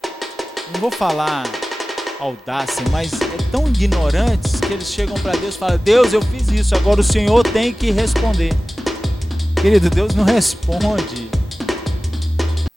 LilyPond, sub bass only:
\new Staff \with { instrumentName = "Sub bass" } { \clef bass \time 4/4 \key ees \major \tempo 4 = 170 r1 | r1 | ees,,16 r4. r16 bes,,2 | ees,,16 r4. r16 g,,16 r4. r16 |
ees,,16 r4. r16 bes,,2 | ees,,16 r4. r16 g,,8 bes,,4 bes,,16 ees,,16 | aes,,16 r4. r16 ees,2 | aes,,16 r4. r16 c,16 r4. r16 |
aes,,16 r4. r16 ees,2 | }